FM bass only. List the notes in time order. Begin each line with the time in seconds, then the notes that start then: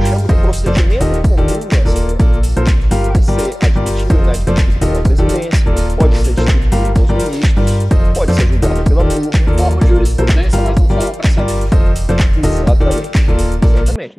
Already playing: G2
0.29 F1
0.66 F1
1.01 D#1
1.37 D#1
1.85 D#1
2.20 A#1
2.57 A#1
2.91 G1
3.28 G1
3.76 G1
4.10 F1
4.47 F1
4.81 D#1
5.18 D#1
5.66 D#1
6.00 A#1
6.37 A#1
6.72 G1
7.09 G1
7.57 G2
7.91 F1
8.28 F2
8.62 D#1
8.99 D#1
9.47 D#2
9.81 A#1
10.18 A#1
10.53 G1
10.90 G1
11.37 G1
11.72 F1
12.09 F1
12.43 D#1
12.80 D#1
13.28 D#1
13.62 A#1